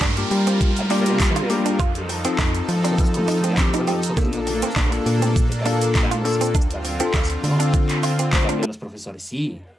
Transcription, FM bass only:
0, 0, Header, 1, 2, 480
1, 0, Start_track
1, 0, Key_signature, -2, "minor"
1, 0, Tempo, 594059
1, 1450, Time_signature, 4, 2, 24, 8
1, 6993, End_track
2, 0, Start_track
2, 0, Title_t, "FM bass"
2, 0, Program_c, 0, 39
2, 11, Note_on_c, 0, 43, 95
2, 198, Note_off_c, 0, 43, 0
2, 252, Note_on_c, 0, 55, 102
2, 1451, Note_on_c, 0, 41, 103
2, 1463, Note_off_c, 0, 55, 0
2, 1825, Note_off_c, 0, 41, 0
2, 1930, Note_on_c, 0, 41, 96
2, 2117, Note_off_c, 0, 41, 0
2, 2171, Note_on_c, 0, 53, 102
2, 3370, Note_on_c, 0, 34, 110
2, 3382, Note_off_c, 0, 53, 0
2, 3744, Note_off_c, 0, 34, 0
2, 3850, Note_on_c, 0, 34, 97
2, 4037, Note_off_c, 0, 34, 0
2, 4089, Note_on_c, 0, 46, 100
2, 5290, Note_on_c, 0, 38, 107
2, 5302, Note_off_c, 0, 46, 0
2, 5665, Note_off_c, 0, 38, 0
2, 5770, Note_on_c, 0, 38, 91
2, 5957, Note_off_c, 0, 38, 0
2, 6010, Note_on_c, 0, 50, 96
2, 6993, Note_off_c, 0, 50, 0
2, 6993, End_track
0, 0, End_of_file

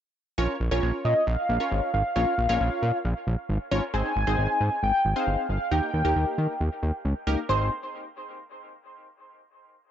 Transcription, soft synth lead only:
0, 0, Header, 1, 2, 480
1, 0, Start_track
1, 0, Key_signature, -4, "major"
1, 0, Tempo, 444444
1, 411, Time_signature, 4, 2, 24, 8
1, 10700, End_track
2, 0, Start_track
2, 0, Title_t, "Soft synth lead"
2, 0, Program_c, 0, 80
2, 1130, Note_on_c, 0, 75, 100
2, 1368, Note_on_c, 0, 77, 114
2, 1385, Note_off_c, 0, 75, 0
2, 2082, Note_off_c, 0, 77, 0
2, 2088, Note_on_c, 0, 77, 114
2, 3967, Note_off_c, 0, 77, 0
2, 4252, Note_on_c, 0, 80, 123
2, 5169, Note_off_c, 0, 80, 0
2, 5213, Note_on_c, 0, 79, 109
2, 5547, Note_off_c, 0, 79, 0
2, 5574, Note_on_c, 0, 77, 95
2, 5908, Note_off_c, 0, 77, 0
2, 5932, Note_on_c, 0, 77, 93
2, 6173, Note_on_c, 0, 79, 101
2, 6189, Note_off_c, 0, 77, 0
2, 7133, Note_off_c, 0, 79, 0
2, 8092, Note_on_c, 0, 84, 88
2, 8315, Note_off_c, 0, 84, 0
2, 10700, End_track
0, 0, End_of_file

